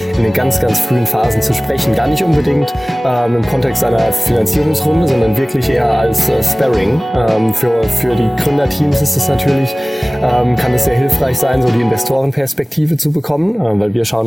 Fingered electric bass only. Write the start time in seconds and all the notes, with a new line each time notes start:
Already playing: F#2
1.24 C#2
2.33 E2
3.44 B1
4.26 F#2
5.63 C#2
6.74 E2
7.83 B1
8.65 F#2
10.02 C#2
11.12 E2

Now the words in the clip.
in den ganz, ganz frühen Phasen zu sprechen. Gar nicht unbedingt ähm, im Kontext einer Finanzierungsrunde, sondern wirklich eher als äh, Sparring. Ähm, für, für die Gründerteams ist es natürlich, ähm, kann es sehr hilfreich sein, so die Investorenperspektive zu bekommen, äh, weil wir schauen